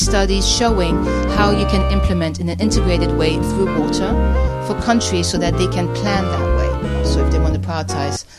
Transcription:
0.01 G1
0.06 F3 A#3 D4 G4
0.28 F3 A#3 D4 A4
0.57 muted upright bass stroke
0.61 F3 D4 A4 A#4
0.68 A#1
0.90 G3 A#3 D4 F4 A4
1.01 B1 A3 F4
1.06 D4 C5
1.28 A#3 D#4 G4 D5
1.35 C2 D#3 A#3 C4 D4 G4
2.04 F2
2.61 F3 A#3 C4 D4 A4
2.73 A#1 D#3 A3 C4 G4
2.95 F3 A#3 C4 D4 A4
3.30 F3 C4 D4 A#4
3.40 F1
3.65 A3 D4 F4 C5
3.76 F3 A#3 C4 D4 A4 A#4
4.00 F3 C4 D4 A4
4.10 C2 G3 A#3 C4 D#4 A#4
4.33 A#3 D#4 G4 C5
4.44 C3 G3 C4 D#4 A#4
4.69 C4 D#4 F#4 A4
4.78 F2
5.34 F3 A#3 C4 D4 A4, muted upright bass stroke
5.46 A#1
5.52 D#3 A3 C4 G4
5.71 F3 C4 D4 A4
5.85 F3 C4 D4 A#4
6.05 A3 D4 F4 C5
6.14 F2 C4 F4 A4 D5
6.37 A3 D4 F4 C5
6.49 C2
6.71 F3 C4 D4 A4
6.82 C#2 G#3 D#4 E4 B4
7.04 E3 B3 C#4 D#4 G#4
7.18 E3 B3 D#4 G#4
7.51 F#2
7.88 E3 A#3 C#4 F#4

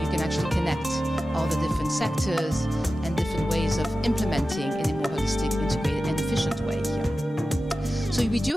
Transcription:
Already playing: D2 D3 C4 D4 A4 D5 A5
0.05 shaker
0.18 F#3, closed hi-hat, shaker
0.38 low conga, frame drum, shaker
0.45 C5
0.51 D2 D3 A#4, kick, shaker
0.71 low conga, shaker
0.85 C4 C5, closed hi-hat, shaker
1.05 shaker
1.18 A3, snare, shaker
1.38 shaker
1.51 D4, closed hi-hat, shaker
1.71 A1, kick, low conga, shaker
1.85 D3, shaker
2.04 frame drum, shaker
2.18 C4, kick, closed hi-hat, shaker
2.38 snare, shaker
2.51 A1 A3, shaker
2.71 shaker
2.84 D2 F#3, kick, closed hi-hat, frame drum, shaker
3.05 shaker
3.17 G1 G3 A4, kick, shaker
3.38 low conga, shaker
3.51 G3, closed hi-hat, shaker
3.71 frame drum, shaker
3.84 A3, snare, shaker
4.03 G5, shaker
4.18 G3, closed hi-hat, shaker
4.38 D2, low conga, shaker
4.51 G3 G4, shaker
4.71 shaker
4.84 C4, kick, closed hi-hat, frame drum, shaker
5.04 snare, shaker
5.18 G1 A3 A4, shaker
5.38 shaker
5.51 G3, closed hi-hat, shaker
5.71 low conga, frame drum, shaker
5.85 G1 D3 A#4, kick, shaker
6.04 low conga, shaker
6.18 C4 A#4, closed hi-hat, shaker
6.37 frame drum, shaker
6.51 A3, snare, shaker
6.71 shaker
6.84 D4, closed hi-hat, shaker
7.04 D2, kick, low conga, shaker
7.17 D3, shaker
7.37 frame drum, shaker
7.51 G1 C4, kick, closed hi-hat, shaker
7.71 snare, shaker
7.84 A#3, shaker
8.05 shaker
8.18 G3, kick, closed hi-hat, frame drum, shaker
8.39 shaker

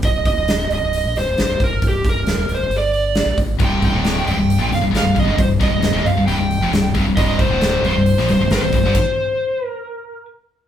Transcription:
0.02 C1 D#5, kick, open hi-hat
0.25 D#5, kick, open hi-hat
0.36 D1
0.48 snare, open hi-hat
0.70 C1 D#5, open hi-hat
0.83 C1
0.93 open hi-hat
1.05 A#1
1.16 C1 C5, snare, open hi-hat
1.29 C1
1.38 G#1 C5, snare, open hi-hat
1.49 C1
1.60 C1 A#4, kick, open hi-hat
1.72 G1
1.82 C1, kick, open hi-hat
1.88 G4
2.04 C1, kick, open hi-hat
2.10 A#4
2.14 C1
2.27 C1, snare, open hi-hat
2.37 D#1
2.49 C1, open hi-hat
2.54 C5
2.61 C1
2.70 G1, open hi-hat
2.78 D5
2.93 open hi-hat
3.15 snare, open hi-hat
3.26 A#1
3.37 G#1, kick, open hi-hat
3.59 C1 C2 G2 C3, kick, open hi-hat
3.64 G5
3.82 G5, kick, open hi-hat
3.92 D1 D2 A2 D3
4.04 snare, open hi-hat
4.25 C1 C2 G2 G5, open hi-hat
4.37 C1 C2 G2
4.50 open hi-hat
4.58 A#1 A#2 F3
4.70 C1 C2 G2, snare, open hi-hat
4.75 F5
4.81 C1 C2 G2
4.91 G#1 G#2 D#3, open hi-hat
4.95 G#2 F5, snare
5.03 C1 C2 G2
5.15 C1 C2 G2, kick, open hi-hat
5.19 D#5
5.24 G1 G2 D3
5.37 C1 C2 G2 C5, kick, open hi-hat
5.60 C1 C2 G2 D#5, kick, open hi-hat
5.70 C1 C2 G2
5.81 C1 C2 G2, snare, open hi-hat
5.92 D#1 D#2 A#2
6.04 C1 C2 G2 F5, open hi-hat
6.15 C1 C2 G2
6.27 C1 C2 G2 G5, open hi-hat
6.39 C1 C2 G2
6.51 open hi-hat
6.60 F1 F2 C3
6.71 C1 C2 G2, snare, open hi-hat
6.94 C1 C2 G2, kick, open hi-hat
7.04 C1 C2
7.08 G2
7.17 C1 C2 G2 C3 D#5, kick, open hi-hat
7.39 C5, kick, open hi-hat
7.50 D1 D2 A2 D3
7.61 snare, open hi-hat
7.82 C1 C2 G2, open hi-hat
7.86 C5
7.95 C1 C2 G2
8.06 open hi-hat
8.19 A#1 A#2 F3, snare
8.28 C1 C2 G2 C5, snare, open hi-hat
8.40 C1 C2 G2
8.50 G#1 G#2 D#3 C5, snare, open hi-hat
8.63 C1 C2 G2
8.72 C1 C2 G2, kick, open hi-hat
8.85 G1 G2 D3
8.95 kick, crash
9.66 A#4

